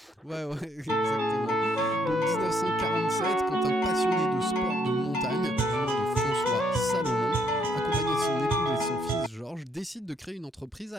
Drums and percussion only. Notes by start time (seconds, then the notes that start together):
0.90 low agogo
1.49 low agogo
1.78 low agogo
2.22 low agogo
2.80 low agogo
3.24 low agogo
3.82 low agogo
4.12 low agogo
4.56 low agogo
5.15 low agogo
5.58 low agogo, shekere
5.88 shekere
6.16 low agogo, shekere
6.46 low agogo, shekere
6.75 shekere
6.90 low agogo
7.05 shekere
7.34 shekere
7.48 low agogo
7.64 shekere
7.92 low agogo, shekere
8.22 shekere
8.51 low agogo, shekere
8.80 low agogo, shekere
9.09 shekere